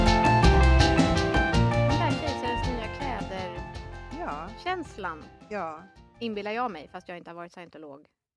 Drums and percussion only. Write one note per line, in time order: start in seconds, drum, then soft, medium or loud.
0.06 ride medium
0.06 low conga soft
0.06 low agogo medium
0.06 shekere loud
0.25 ride medium
0.25 low conga medium
0.42 kick medium
0.42 ride medium
0.42 high conga loud
0.42 low agogo medium
0.42 shekere loud
0.52 low conga medium
0.63 ride medium
0.80 ride medium
0.80 low conga medium
0.80 low agogo medium
0.80 shekere loud
0.90 low conga soft
0.98 snare medium
0.98 ride medium
0.98 high conga medium
0.98 low agogo medium
1.07 low conga medium
1.17 ride medium
1.17 shekere loud
1.34 kick medium
1.34 ride medium
1.34 low conga loud
1.34 low agogo medium
1.34 shekere soft
1.53 kick medium
1.53 ride medium
1.53 high conga medium
1.53 shekere loud
1.63 low conga medium
1.71 ride medium
1.71 low agogo medium
1.89 ride soft
1.89 low conga loud
1.89 low agogo medium
1.89 shekere loud
2.10 snare loud
2.10 ride medium
2.10 high conga loud
2.10 low conga soft
2.19 low conga medium
2.27 ride medium
2.27 low conga soft
2.27 low agogo medium
2.27 shekere loud
2.45 ride medium
2.45 low conga loud
2.55 low conga soft
2.63 kick medium
2.63 ride medium
2.63 high conga loud
2.63 low agogo medium
2.63 shekere loud
2.74 low conga medium
2.84 ride medium
3.00 ride medium
3.00 low conga loud
3.00 low agogo medium
3.00 shekere loud
3.11 low conga soft
3.19 snare loud
3.19 ride medium
3.19 high conga loud
3.19 low agogo medium
3.29 low conga medium
3.38 ride medium
3.38 shekere loud
3.56 kick medium
3.56 ride medium
3.56 low conga loud
3.56 low agogo medium
3.56 shekere soft
3.75 kick medium
3.75 ride medium
3.75 high conga loud
3.75 shekere loud
3.84 low conga medium
3.93 ride medium
3.93 low agogo medium
4.02 low conga soft
4.11 ride medium
4.11 low conga loud
4.11 low agogo medium
4.11 shekere medium
4.30 snare loud
4.30 ride medium
4.30 high conga loud
4.30 low conga soft
4.39 low conga medium
4.47 ride medium
4.47 low conga soft
4.47 low agogo medium
4.47 shekere loud
4.67 ride medium
4.67 low conga loud
4.76 low conga soft
4.85 kick medium
4.85 ride medium
4.85 high conga loud
4.85 low conga soft
4.85 low agogo medium
4.85 shekere medium
4.94 low conga medium
4.94 shekere soft
5.05 ride medium
5.12 shekere soft
5.21 ride medium
5.21 low conga loud
5.21 low agogo medium
5.21 shekere medium
5.41 snare medium
5.41 ride medium
5.41 high conga loud
5.41 low agogo medium
5.51 low conga medium
5.58 ride soft
5.58 shekere medium
5.70 low conga soft
5.77 snare soft
5.77 ride medium
5.77 low conga loud
5.77 low agogo medium
5.87 low conga soft
5.87 shekere soft
5.96 kick medium
5.96 ride medium
5.96 high conga loud
5.96 low conga soft
5.96 shekere loud
6.07 low conga medium
6.14 ride medium
6.14 low conga soft
6.14 low agogo medium
6.14 shekere soft
6.33 kick medium
6.33 ride medium
6.33 low conga loud
6.33 low agogo medium
6.33 shekere medium
6.45 low conga soft
6.52 high tom medium
6.52 high conga loud
6.52 shekere soft
6.61 low conga loud
6.61 shekere soft
6.70 snare medium
6.70 low agogo medium
6.70 shekere loud
6.89 floor tom medium
6.89 low conga loud
6.99 low conga soft